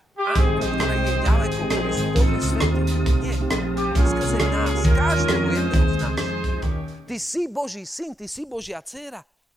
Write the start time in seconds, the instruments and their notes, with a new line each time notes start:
0.17 horn section G4
0.35 fingered electric bass G#1, tine electric piano G#2 G#3 C4 D#4 G4, horn section C4 D#4 G#4, tonewheel organ C5 D#5 G5 D#6, kick, closed hi-hat
0.61 fingered electric bass A#1, horn section D#4 G4 C5, closed hi-hat
0.71 tine electric piano G#3 C4 D#4 G4
0.80 fingered electric bass C2, cross-stick, closed hi-hat
0.93 tine electric piano G#3 C4 D#4 G4
1.07 closed hi-hat
1.16 tine electric piano G#3 C4 D#4 G4
1.25 fingered electric bass G#1, horn section C4 D#4 G#4, kick, closed hi-hat
1.52 closed hi-hat
1.60 tine electric piano G#3 C4 D#4 G4
1.70 fingered electric bass A#1, horn section C4 D#4 G#4, cross-stick, closed hi-hat
1.83 tine electric piano G#3 C4 D#4 A#4
1.96 fingered electric bass G#1, closed hi-hat
2.14 fingered electric bass A1, tine electric piano A2 A3 C4 D#4 F4, horn section C4 D#4 A4, tonewheel organ F5 A5, kick, closed hi-hat
2.42 fingered electric bass C#2, closed hi-hat
2.51 tine electric piano A3 C4 D#4 F4
2.60 fingered electric bass D#2, cross-stick, closed hi-hat
2.72 tine electric piano A3 C4 D#4 G4
2.87 closed hi-hat
2.95 tine electric piano A3 C4 D#4 G4
3.06 fingered electric bass C2, kick, closed hi-hat
3.32 closed hi-hat
3.41 tine electric piano A3 C4 D#4 G4
3.50 fingered electric bass A#1, cross-stick, closed hi-hat
3.62 tine electric piano A3 C4 D#4 G4
3.76 horn section G4, closed hi-hat
3.94 fingered electric bass A#1, tine electric piano A#2 G#3 A#3 C#4 F4, horn section C#4 F4 G#4, tonewheel organ A#4 G#5 C#6, kick, closed hi-hat
4.21 fingered electric bass C2, closed hi-hat
4.29 tine electric piano G#3 A#3 C#4 F4
4.39 fingered electric bass C#2, horn section C#4 F4 G#4, cross-stick, closed hi-hat
4.51 tine electric piano G#3 A#3 C#4 F4
4.66 closed hi-hat
4.73 tine electric piano G#3 A#3 C#4 G4
4.83 fingered electric bass D#2, tine electric piano D#3, horn section C#4 F4 A#4, tonewheel organ C#5 D#6, kick, closed hi-hat
5.10 closed hi-hat
5.18 tine electric piano G#3 C#4 D#4 F4
5.28 fingered electric bass F2, cross-stick, closed hi-hat
5.40 tine electric piano G#3 C#4 D#4 F4
5.54 horn section D#4 G#4 C5, closed hi-hat
5.72 fingered electric bass D#2, tine electric piano D#3 G#3 C4 D#4 G#4, tonewheel organ C5 D#5, kick, closed hi-hat
5.99 fingered electric bass C#2, closed hi-hat
6.08 tine electric piano G#3 C4 D#4 G#4
6.17 fingered electric bass F2, horn section D#4 G#4 C5, cross-stick, closed hi-hat
6.30 tine electric piano G#3 C4 D#4 G#4
6.44 kick, closed hi-hat
6.52 tine electric piano G#3 C4 D#4 F4
6.61 fingered electric bass D#2, tine electric piano D#3, horn section A#3 C#4 G4, tonewheel organ A#4 G5 C#6, kick, closed hi-hat
6.88 closed hi-hat
6.96 tine electric piano A#3 C#4 D#4 G4
7.06 fingered electric bass C#2, snare
7.19 tine electric piano A#3 C#4 D#4 A#4, mid tom
7.31 fingered electric bass D2
7.36 floor tom